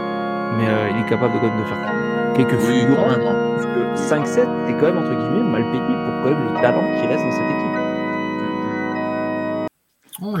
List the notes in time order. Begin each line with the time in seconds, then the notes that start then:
Already playing: C#1 C#2 F3 G#3 F4 C#5
0.68 B4
1.87 D1 D2 G#3 A#3 F4 A#4
3.62 G#4
4.21 D#1 D#2 F#3 A#3 D#4 F#4
6.58 G#1 G#2 F#3 B3 D#4 D#5
7.76 B4
8.95 D#5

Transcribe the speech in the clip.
Mais euh, il est capable de, quand même de faire quelques oui, fulgurants. Hein. que 5-7, c'est quand même, entre guillemets, mal payé pour quand même le talent qui reste dans cette équipe. Mm -hmm.